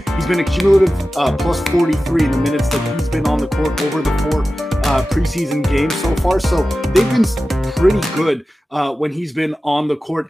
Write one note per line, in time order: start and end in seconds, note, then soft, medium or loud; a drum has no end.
0.07 0.26 D2 loud
0.07 0.88 F3 medium
0.07 0.88 C4 medium
0.07 0.14 D4 medium
0.07 0.88 D4 medium
0.07 0.88 A4 loud
0.07 kick loud
0.07 closed hi-hat medium
0.21 closed hi-hat medium
0.33 0.83 D5 loud
0.33 muted clean electric guitar stroke soft
0.33 closed hi-hat medium
0.47 0.57 D2 loud
0.47 0.54 C4 medium
0.47 kick medium
0.47 closed hi-hat soft
0.60 0.79 D2 medium
0.60 0.67 C4 medium
0.60 finger snap loud
0.60 closed hi-hat medium
0.74 closed hi-hat medium
0.87 1.06 F2 loud
0.87 1.15 A#4 medium
0.87 muted clean electric guitar stroke soft
0.87 kick medium
0.87 closed hi-hat medium
1.00 1.07 D4 medium
1.00 closed hi-hat medium
1.13 1.55 C5 loud
1.13 muted clean electric guitar stroke soft
1.13 closed hi-hat medium
1.26 1.36 D2 medium
1.26 1.34 D4 medium
1.26 closed hi-hat soft
1.40 1.49 D2 medium
1.40 2.00 F3 medium
1.40 2.00 C4 medium
1.40 2.01 D4 medium
1.40 1.47 F4 medium
1.40 2.01 A4 medium
1.40 kick medium
1.40 closed hi-hat medium
1.53 1.63 F2 medium
1.53 1.68 A#4 medium
1.53 closed hi-hat medium
1.66 1.76 D2 loud
1.66 2.06 C5 medium
1.66 finger snap loud
1.66 closed hi-hat medium
1.79 1.87 C4 medium
1.79 closed hi-hat medium
1.93 2.02 D2 loud
1.93 muted clean electric guitar stroke soft
1.93 kick medium
1.93 closed hi-hat medium
2.06 2.16 C2 loud
2.06 2.14 D4 medium
2.06 closed hi-hat medium
2.19 2.48 A#1 loud
2.19 3.00 F3 medium
2.19 2.27 A#3 medium
2.19 3.00 C4 medium
2.19 3.01 D4 medium
2.19 3.01 A#4 loud
2.19 kick loud
2.19 closed hi-hat medium
2.33 closed hi-hat medium
2.46 3.01 D5 loud
2.46 muted clean electric guitar stroke soft
2.46 closed hi-hat medium
2.59 2.69 A#1 loud
2.59 2.67 C4 medium
2.59 kick loud
2.59 closed hi-hat soft
2.72 2.92 A#2 medium
2.72 snare medium
2.72 clap loud
2.72 closed hi-hat medium
2.86 2.93 A#3 medium
2.86 closed hi-hat soft
2.99 3.28 A#4 loud
2.99 muted clean electric guitar stroke soft
2.99 kick medium
2.99 closed hi-hat medium
3.12 3.22 A#1 medium
3.12 3.20 C4 medium
3.12 closed hi-hat medium
3.25 3.45 A#2 loud
3.25 3.33 C4 medium
3.25 3.66 C5 loud
3.25 kick medium
3.25 closed hi-hat medium
3.39 muted clean electric guitar stroke soft
3.39 closed hi-hat soft
3.52 4.05 F3 medium
3.52 4.05 C4 medium
3.52 4.04 D4 medium
3.52 4.05 A#4 medium
3.52 kick medium
3.52 closed hi-hat medium
3.65 3.75 A#1 medium
3.65 3.73 D4 medium
3.65 3.72 C5 medium
3.65 closed hi-hat medium
3.78 4.16 G4 medium
3.78 snare medium
3.78 clap loud
3.78 closed hi-hat medium
3.92 3.99 A#3 medium
3.92 closed hi-hat medium
4.05 4.24 G1 loud
4.05 4.90 G3 medium
4.05 4.90 A#3 medium
4.05 4.90 D4 medium
4.05 4.90 A4 medium
4.05 muted clean electric guitar stroke soft
4.05 closed hi-hat medium
4.18 4.26 A#3 medium
4.18 closed hi-hat medium
4.32 4.51 G1 loud
4.32 4.39 A3 medium
4.32 kick loud
4.32 closed hi-hat medium
4.45 closed hi-hat medium
4.58 5.13 D5 loud
4.58 muted clean electric guitar stroke soft
4.58 closed hi-hat medium
4.71 4.81 G1 medium
4.71 4.79 A#3 medium
4.71 kick medium
4.71 closed hi-hat soft
4.85 5.04 A1 medium
4.85 4.92 A3 medium
4.85 snare medium
4.85 clap loud
4.85 closed hi-hat medium
4.98 closed hi-hat medium
5.11 5.31 G1 medium
5.11 5.40 A#4 loud
5.11 muted clean electric guitar stroke soft
5.11 kick loud
5.11 closed hi-hat medium
5.25 5.32 A#3 medium
5.25 closed hi-hat medium
5.38 5.78 C5 loud
5.38 muted clean electric guitar stroke soft
5.38 closed hi-hat medium
5.51 5.59 C4 medium
5.51 closed hi-hat soft
5.64 5.84 G1 medium
5.64 6.25 G3 medium
5.64 6.25 A#3 medium
5.64 5.72 D4 medium
5.64 6.25 D4 medium
5.64 6.25 A4 medium
5.64 kick loud
5.64 closed hi-hat medium
5.78 5.93 A#4 medium
5.78 closed hi-hat soft
5.91 6.31 G4 medium
5.91 snare medium
5.91 clap loud
5.91 closed hi-hat medium
6.04 6.14 A1 loud
6.04 6.12 A#3 medium
6.04 closed hi-hat medium
6.17 6.27 F1 loud
6.17 muted clean electric guitar stroke soft
6.17 kick medium
6.17 closed hi-hat medium
6.31 6.40 G1 medium
6.31 6.38 D4 medium
6.31 closed hi-hat medium
6.44 6.73 C2 loud
6.44 7.25 G3 medium
6.44 6.51 C4 medium
6.44 7.25 C4 medium
6.44 7.25 D#4 medium
6.44 7.25 A#4 loud
6.44 kick loud
6.44 closed hi-hat medium
6.58 closed hi-hat medium
6.71 7.20 C5 loud
6.71 muted clean electric guitar stroke soft
6.71 closed hi-hat medium
6.84 6.94 C2 medium
6.84 6.91 D4 medium
6.84 kick medium
6.84 closed hi-hat soft
6.97 7.16 C3 loud
6.97 snare medium
6.97 clap loud
6.97 closed hi-hat medium
7.11 7.18 A#3 medium
7.11 closed hi-hat medium
7.24 7.52 A#4 loud
7.24 muted clean electric guitar stroke soft
7.24 kick medium
7.24 closed hi-hat medium
7.37 7.47 C2 medium
7.37 7.44 C4 medium
7.37 closed hi-hat medium
7.50 7.70 C3 loud
7.50 7.58 C4 medium
7.50 7.90 C5 loud
7.50 kick medium
7.50 closed hi-hat medium
7.64 muted clean electric guitar stroke soft
7.64 closed hi-hat soft
7.77 8.29 G3 medium
7.77 8.29 C4 medium
7.77 8.29 D#4 medium
7.77 8.29 A#4 medium
7.77 kick loud
7.77 closed hi-hat medium
7.90 8.00 C2 medium
7.90 7.98 D4 medium
7.90 8.03 C5 loud
7.90 closed hi-hat soft
8.03 8.29 G4 medium
8.03 snare medium
8.03 clap loud
8.03 closed hi-hat medium
8.17 8.24 A#3 medium
8.17 closed hi-hat medium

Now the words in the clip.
He's been a cumulative uh, plus 43 in the minutes that he's been on the court over the four uh, preseason games so far. So they've been pretty good uh, when he's been on the court.